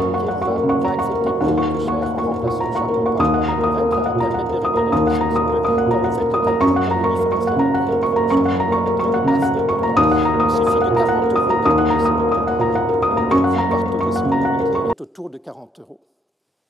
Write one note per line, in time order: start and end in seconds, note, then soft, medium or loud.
0.00 1.39 F#2 medium
0.00 0.21 A#4 soft
0.00 0.14 F#5 soft
0.00 0.14 C#6 medium
0.09 0.39 A#3 soft
0.14 0.26 F#5 soft
0.14 0.26 C#6 soft
0.28 0.40 F#5 soft
0.42 0.54 F#5 soft
0.42 0.54 C#6 soft
0.46 0.77 A#3 soft
0.56 0.79 A#4 soft
0.63 0.95 C#3 soft
0.69 0.83 F#5 soft
0.69 0.82 C#6 soft
0.84 1.07 A#5 soft
0.99 1.12 F#5 soft
0.99 1.12 C#6 soft
1.11 1.36 A#4 soft
1.21 1.42 A#3 soft
1.27 1.39 F#5 soft
1.27 1.40 C#6 soft
1.41 3.15 D#2 soft
1.41 1.56 F#5 soft
1.57 1.71 F#5 soft
1.57 1.71 C#6 medium
1.74 1.97 A#4 soft
1.85 2.15 A#3 soft
1.85 2.01 F#5 soft
1.85 2.01 C#6 soft
2.02 2.16 F#5 soft
2.18 2.53 A#3 soft
2.18 2.31 F#5 soft
2.18 2.31 C#6 soft
2.31 2.55 A#4 soft
2.43 2.73 A#2 soft
2.47 2.60 F#5 soft
2.47 2.60 C#6 soft
2.60 2.84 A#5 soft
2.75 2.89 F#5 soft
2.75 2.89 C#6 soft
2.89 3.13 A#4 soft
3.00 3.20 A#3 soft
3.06 3.18 F#5 soft
3.06 3.18 C#6 soft
3.19 4.87 D#2 medium
3.19 3.43 D#6 medium
3.34 3.57 F#5 soft
3.48 3.71 A#5 soft
3.58 3.88 A#3 soft
3.64 3.86 D#6 soft
3.78 4.00 A#4 soft
3.92 4.14 D#6 soft
3.97 4.27 A#3 soft
4.06 4.28 F#5 soft
4.15 4.45 A#2 soft
4.20 4.43 A#5 soft
4.34 4.57 F#5 soft
4.49 4.72 A#4 soft
4.65 4.87 D#6 soft
4.74 5.04 A#3 soft
4.74 5.00 A#5 soft
4.92 6.59 D#2 medium
4.92 5.15 D#6 soft
5.07 5.30 F#5 soft
5.21 5.44 A#5 medium
5.31 5.62 A#3 soft
5.36 5.58 D#6 soft
5.49 5.72 A#4 soft
5.64 5.99 A#3 soft
5.64 5.87 D#6 soft
5.78 6.00 F#5 soft
5.86 6.17 A#2 soft
5.91 6.14 A#5 soft
6.04 6.28 F#5 soft
6.20 6.43 A#4 soft
6.34 6.57 D#6 soft
6.42 6.62 A#3 soft
6.47 6.62 A#5 medium
6.60 8.26 F#2 medium
6.60 6.84 C#6 medium
6.76 6.99 F#5 medium
6.91 7.14 A#5 medium
7.01 7.31 A#3 soft
7.01 7.27 C#6 medium
7.19 7.42 A#4 soft
7.32 7.55 C#6 medium
7.38 7.69 A#3 soft
7.47 7.70 F#5 medium
7.56 7.87 C#3 soft
7.56 7.83 A#5 medium
7.74 7.98 F#5 medium
7.88 8.11 A#4 medium
8.03 8.25 C#6 medium
8.12 8.42 A#3 soft
8.12 8.39 A#5 medium
8.30 9.94 F#2 medium
8.30 8.53 C#6 medium
8.46 8.68 F#5 medium
8.60 8.82 A#5 medium
8.68 8.98 A#3 medium
8.72 8.95 C#6 medium
8.86 9.09 A#4 medium
8.99 9.22 C#6 medium
9.04 9.34 A#3 soft
9.14 9.36 F#5 medium
9.24 9.53 C#3 medium
9.24 9.50 A#5 medium
9.42 9.64 F#5 medium
9.57 9.79 A#4 medium
9.69 9.92 C#6 medium
9.78 9.97 A#3 soft
9.83 9.97 A#5 medium
9.97 11.61 D#2 medium
9.97 10.20 D#6 medium
10.11 10.34 F#5 medium
10.25 10.48 A#5 medium
10.34 10.64 A#3 medium
10.40 10.62 D#6 medium
10.54 10.76 A#4 medium
10.67 10.90 D#6 medium
10.73 11.02 A#3 medium
10.81 11.04 F#5 medium
10.90 11.20 A#2 soft
10.96 11.18 A#5 medium
11.08 11.31 F#5 medium
11.22 11.45 A#4 medium
11.36 11.59 D#6 medium
11.47 11.76 A#3 soft
11.47 11.73 A#5 medium
11.65 13.29 D#2 medium
11.65 11.88 D#6 medium
11.78 12.01 F#5 medium
11.90 12.14 A#5 medium
12.00 12.31 A#3 medium
12.05 12.28 D#6 medium
12.19 12.42 A#4 medium
12.32 12.55 D#6 medium
12.38 12.68 A#3 soft
12.47 12.70 F#5 medium
12.59 12.88 A#2 soft
12.59 12.84 A#5 medium
12.75 12.98 F#5 medium
12.89 13.12 A#4 medium
13.03 13.26 D#6 medium
13.11 13.31 A#3 soft
13.17 13.32 A#5 medium
13.31 14.93 F#2 medium
13.31 13.54 C#6 medium
13.44 13.68 F#5 medium
13.58 13.82 A#5 medium
13.69 14.00 A#3 soft
13.69 13.96 C#6 soft
13.85 14.10 A#4 medium
14.01 14.25 C#6 medium
14.06 14.38 A#3 soft
14.16 14.40 F#5 soft
14.25 14.57 C#3 soft
14.32 14.55 A#5 medium
14.45 14.69 F#5 medium
14.60 14.84 A#4 soft
14.75 14.93 C#6 soft
14.85 14.93 A#3 soft
14.90 14.93 A#5 soft